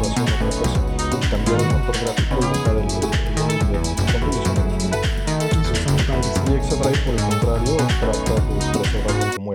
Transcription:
Already playing: A1 A3 C#4 D#4 G#4 C#5 G#5
0.03 open hi-hat, tambourine, high conga
0.16 B2, closed hi-hat, tambourine
0.27 F#4, kick, clap, closed hi-hat, tambourine
0.40 A2 A3 C#4 D#4 B4, tambourine
0.51 B1, open hi-hat, tambourine
0.64 B1, closed hi-hat, tambourine, high conga, low conga
0.74 C#2 B3 C#4 D#4 F#4 B4 F#5, kick, closed hi-hat, tambourine
0.87 tambourine
0.99 D#4, open hi-hat, tambourine
1.11 C#3 B3 C#4 D#4 F#4, closed hi-hat, tambourine
1.22 kick, clap, closed hi-hat, tambourine
1.35 tambourine, high conga
1.46 G#2 F#4, open hi-hat, tambourine
1.59 closed hi-hat, tambourine
1.70 C#2, kick, closed hi-hat, tambourine
1.83 tambourine
1.94 clap, open hi-hat, tambourine, high conga
2.07 closed hi-hat, tambourine
2.18 kick, clap, closed hi-hat
2.30 C#3 B3 C#4 D#4 B4, tambourine
2.41 C#3 G#4, open hi-hat, tambourine
2.54 closed hi-hat, tambourine, high conga, low conga
2.65 F#2 A3 E4 F#4 G#4 G#5, kick, closed hi-hat, tambourine
2.78 tambourine
2.89 open hi-hat, tambourine
3.01 F#1 A3 E4 F#4 G#4, closed hi-hat, tambourine
3.13 kick, clap, closed hi-hat, tambourine
3.26 tambourine, high conga
3.37 D#3, open hi-hat, tambourine
3.50 A4, closed hi-hat, tambourine
3.60 A2, kick, closed hi-hat, tambourine
3.74 E2, tambourine
3.84 open hi-hat, tambourine, high conga
3.97 F#1, closed hi-hat, tambourine
4.08 F#4, kick, clap, closed hi-hat
4.21 E2 A3 E4 F#4 B4, tambourine
4.32 F#2, open hi-hat, tambourine
4.45 F#2, closed hi-hat, tambourine, high conga, low conga
4.55 F#2 A3 E4 F#4 G#4, kick, closed hi-hat, tambourine
4.69 tambourine
4.80 open hi-hat, tambourine
4.92 F#1 A3 E4 F#4 A4 B4, closed hi-hat, tambourine
5.03 kick, clap, closed hi-hat, tambourine
5.17 tambourine, high conga
5.27 D#3, open hi-hat, tambourine
5.40 A4, closed hi-hat, tambourine
5.51 A2, kick, closed hi-hat, tambourine
5.64 E2, tambourine
5.75 clap, open hi-hat, tambourine, high conga
5.88 F#1, closed hi-hat, tambourine
5.99 kick, clap, closed hi-hat, tambourine
6.12 E2 A3 E4 F#4 B4, tambourine
6.23 F#2, open hi-hat, tambourine
6.35 F#2, closed hi-hat, tambourine, high conga, low conga
6.46 B1 A3 C#4 D#4 G#4 C#5 G#5, kick, closed hi-hat, tambourine
6.60 tambourine
6.70 open hi-hat, tambourine
6.82 B2 A3 C#4 D#4 G#4, closed hi-hat, tambourine
6.94 kick, clap, closed hi-hat
7.07 tambourine, high conga
7.18 G#2, open hi-hat, tambourine
7.31 A4, closed hi-hat, tambourine
7.42 D#2, kick, closed hi-hat, tambourine
7.54 A1, tambourine
7.65 open hi-hat, tambourine, high conga
7.79 B2, closed hi-hat, tambourine
7.89 F#4, kick, clap, closed hi-hat, tambourine
8.02 A2 A3 C#4 D#4 B4, tambourine
8.13 B1, open hi-hat, tambourine
8.26 B1, closed hi-hat, tambourine, high conga, low conga
8.37 C#2 B3 C#4 D#4 F#4 B4 F#5, kick, closed hi-hat, tambourine
8.50 tambourine
8.60 D#4, open hi-hat, tambourine
8.73 C#3 B3 C#4 D#4 F#4, closed hi-hat, tambourine
8.84 kick, clap, closed hi-hat, tambourine
8.97 tambourine, high conga
9.08 G#2 F#4, open hi-hat, tambourine
9.21 closed hi-hat, tambourine
9.32 closed hi-hat, tambourine

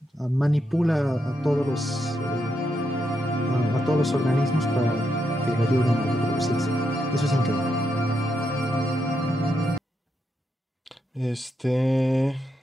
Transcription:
0.30 A2 F5 D6
0.97 D3
1.34 C4
1.41 F4
2.17 F3
2.58 C4
3.93 A3
4.84 E5
5.30 D5
6.66 A4
8.97 E3

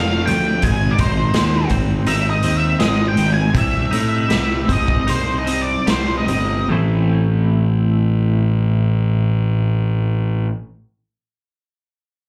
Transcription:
Already playing: F1 A3 C4 F4 F5
0.26 D2 F3 G5, closed hi-hat
0.62 G#1 G#2 G#5, kick, closed hi-hat
0.91 D5
0.98 G#1 D#4 C5, kick, closed hi-hat
1.34 D#2 G#3, snare, closed hi-hat
1.69 G#1 C4, kick, closed hi-hat
2.06 G#1 D#4 E5, closed hi-hat
2.30 D#5
2.43 D#2 C4, closed hi-hat
2.57 E5
2.79 G#1 G#3 D#5, snare, closed hi-hat
3.08 G5
3.17 G#1 D#3, closed hi-hat
3.34 G#5
3.53 C2 C3, kick, closed hi-hat
3.58 E5
3.91 A2 D#4, closed hi-hat
4.29 C2 G3, snare, closed hi-hat
4.68 C2 C4 D#5, kick, closed hi-hat
4.88 kick
5.07 C2 D#4 C5, closed hi-hat
5.38 D#5
5.46 C4, closed hi-hat
5.62 D5
5.87 C2 G3 C5, snare, closed hi-hat
6.18 D#5
6.27 G1 C3, closed hi-hat
6.68 A1 A2 E3 A3 C4 E4

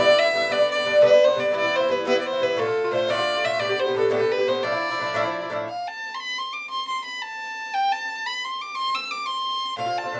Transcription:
0.00 D5
0.06 D3 B3 E4
0.19 E5
0.24 D3 B3 E4
0.33 G2 D3 B3 E4
0.49 G2 D3 B3 D4 D5
0.59 D3 B3 D4
0.71 D5
0.77 D3 B3 D4
0.84 G2 D3 B3 D4
1.01 G2 D3 B3 D4 B4
1.11 D3 B3 D4
1.24 D4 C5
1.30 D3 B3
1.35 G2 D3 B3 D4
1.40 D5
1.52 G2 E3 B3 E4
1.56 D5
1.62 E3 B3 E4
1.76 C5
1.80 E3 B3 E4
1.88 G2 E3 B3 E4 B4
2.05 G2 E3 B3 E4 B4
2.15 E3 B3 E4
2.21 D5
2.27 C5
2.33 E3 B3 E4
2.40 G2 E3 B3 E4 B4
2.57 A2 D3 A3 F4 A4
2.66 D3 A3 F4
2.84 D3 A3 F4
2.91 A2 D3 A3 F4 C5
3.08 A2 D3 A3 F4 D5
3.18 D3 A3 F4
3.35 D3 A3 F4
3.43 A2 D3 A3 F4 E5
3.59 A2 D3 B3 G4 D5
3.69 D3 B3 G4
3.79 C5
3.87 D3 B3 G4
3.95 A2 D3 B3 G4 A4
4.10 A2 D3 B3 G4
4.15 A4
4.19 D3 B3 G4
4.32 B4
4.38 D3 B3 G4
4.47 A2 D3 B3 G4 C5
4.63 A2 F3 D4 E4 D5
4.72 F3 D4 E4
4.91 F3 D4 E4
4.99 A2 F3 D4 E4
5.14 A2 F3 D4 E4
5.23 F3 D4 E4
5.42 F3 D4 E4
5.50 A2 F3 D4 E4
5.69 F5
5.88 A5
6.14 C6
6.20 B5
6.38 C6
6.53 D6
6.70 C6
6.88 C6
7.04 B5
7.22 A5
7.74 G5
7.92 A5
8.26 B5
8.45 C6
8.61 D6
8.75 C6
8.95 E6
9.11 D6
9.26 C6
9.77 A2 D3 C4 F4 F5
9.86 D3 C4 F4
9.98 A5
10.04 D3 C4 F4
10.12 A2 D3 C4 F4

